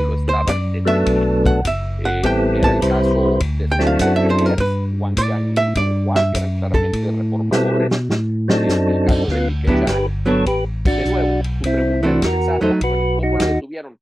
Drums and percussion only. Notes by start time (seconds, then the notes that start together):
0.47 kick, hi-hat pedal, ride
0.87 ride
1.06 kick, ride
1.46 kick
1.65 kick, hi-hat pedal, ride
2.23 kick, ride
2.62 kick, ride
2.82 kick, hi-hat pedal, ride
3.40 kick, ride
3.79 snare
3.99 kick, hi-hat pedal, ride
4.38 ride
4.58 kick, ride
5.17 kick, hi-hat pedal, ride
5.56 ride
5.75 kick, ride
6.15 snare
6.35 kick, hi-hat pedal, ride
6.74 kick
6.93 kick, ride
7.52 snare, hi-hat pedal
7.91 snare
8.10 snare
8.49 snare
8.69 snare, hi-hat pedal
9.08 kick, crash
9.28 kick, snare
9.68 kick
9.87 kick, snare, hi-hat pedal, ride
10.46 kick, ride
10.85 kick, crash
11.05 hi-hat pedal
11.44 ride
11.64 kick, ride
12.22 kick, snare, hi-hat pedal, ride
12.81 kick, ride
13.40 kick, snare, hi-hat pedal, ride